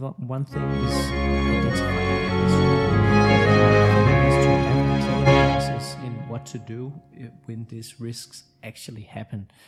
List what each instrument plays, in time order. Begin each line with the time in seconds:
0.51 double bass section C#2, cello section C#2, harp C#3, oboe C#4, flute F4, trumpet section G#4
0.72 harp C#4, viola section C#4, violin section F4 C#6
0.91 trombone section F3 C#4, oboe D#4, flute G#4, trumpet section C5
1.10 cello section C#2, double bass section C#2, oboe F4, harp F4, french horn section F4, flute G#4, trumpet section C#5
1.31 viola section C#4, violin section F4 C#6
1.50 trombone section F3 C#4, harp G#3, oboe F4, flute A#4, trumpet section C#5
1.69 double bass section F#1, cello section F#2, harp F#2, french horn section F#3, viola section C#4, oboe F#4, violin section F#4 C#6, flute C5, trumpet section D#5
1.89 harp C#4, viola section C#4, oboe F4, violin section F#4 C#6, flute A4, trumpet section C#5
2.08 trombone section F#3 C#4, harp C#5
2.28 double bass section F#1, cello section F#2, oboe C#4, harp F#4, french horn section F#4, flute F#4, trumpet section A4
2.47 harp C#4, viola section C#4, french horn section D#4, violin section F#4 C#6
2.66 harp C#3, trombone section F#3 C#4, french horn section C#4
2.86 double bass section G#1, harp G#2, cello section G#2, oboe C#4, flute F4, french horn section G#4, trumpet section G#4
3.06 harp C#4, viola section C#4, violin section F4 G#5
3.25 trombone section C#4, oboe F4, harp F4 G#4, flute A#4, trumpet section C#5
3.29 trombone section F3
3.45 double bass section G#1, cello section G#2, harp G#2, viola section C4, oboe F#4, flute C5, trumpet section D#5, violin section G#5
3.49 violin section F#4
3.65 harp C4, viola section C4, violin section F#4 G#5
3.85 trombone section F#3 C4, oboe D#4, harp F#4 G#4, flute G#4, trumpet section C5
4.05 double bass section C#2, harp C#3, cello section C#3, oboe F4, french horn section F4, flute G#4, trumpet section C#5
4.26 harp C#4, viola section C#4, violin section F4 G#5
4.46 trombone section F3 C#4
4.66 double bass section C#2, cello section C#3, harp C#5
4.86 viola section C#4, harp F4, violin section F4 G#5
5.05 trombone section F3 C#4
5.22 harp C#3 C#4, cello section C#3, french horn section C#4 F4, oboe F4, flute C#5, violin section G#5
5.26 double bass section C#2, trombone section C#3 G#3, viola section C#4, harp F4 G#4 F5, violin section F4, trumpet section C#5